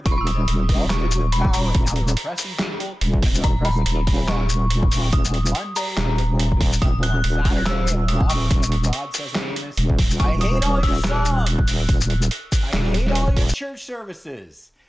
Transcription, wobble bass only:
X:1
M:4/4
L:1/8
Q:"Swing 16ths" 1/4=142
K:Ebphr
V:1 name="Wobble bass" clef=bass
E,,,2 E,,,6 | E,,,2 z4 E,,,2 | E,,,2 E,,,6 | E,,,2 z2 E,,,4 |
E,,,2 E,,,6 | E,,,2 z4 E,,,2 | E,,,2 E,,,6 | E,,,2 z2 E,,,4 |]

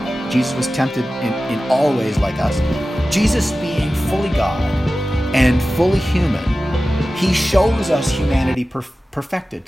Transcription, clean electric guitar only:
X:1
M:4/4
L:1/16
Q:1/4=112
K:Ddor
V:1 name="Clean electric guitar"
d4 c8- c2 z2 | z2 c2 d4 d4 f2 e2 | d4 B8- B2 z2 | z2 B2 A4 c3 B3 A2 |]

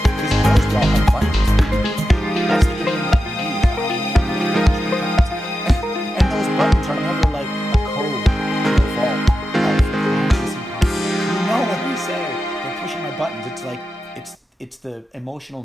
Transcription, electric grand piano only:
X:1
M:4/4
L:1/16
Q:1/4=117
K:Fm
V:1 name="Electric grand piano" clef=bass
[E,A,Cg]3 [E,A,CB]12- [E,A,CB] | [F,A,EG]3 [F,A,EB]12- [F,A,EB] | [F,A,EG]3 [F,A,EB]12- [F,A,EB] | [E,A,Cg]3 [E,A,CB]12- [E,A,CB] |
[E,A,Cg]3 [E,A,CB]6- [E,A,CB] [E,A,CF]3 [E,A,C]3 | [F,A,EG] z3 [F,A,EG]12- | [F,A,EG]16 |]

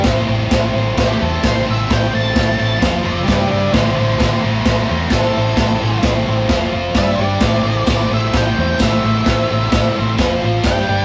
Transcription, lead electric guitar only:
X:1
M:4/4
L:1/8
Q:1/4=130
K:Am
V:1 name="Lead electric guitar"
z4 G A c e | g a2 a z [ce] [ce] [ce] | [Ad] [Ad] [Ad] [Ac] [Ac] [Ac] A2- | A2 z4 e d- |
d2 d e g2 e2- | e4 z2 g2 |]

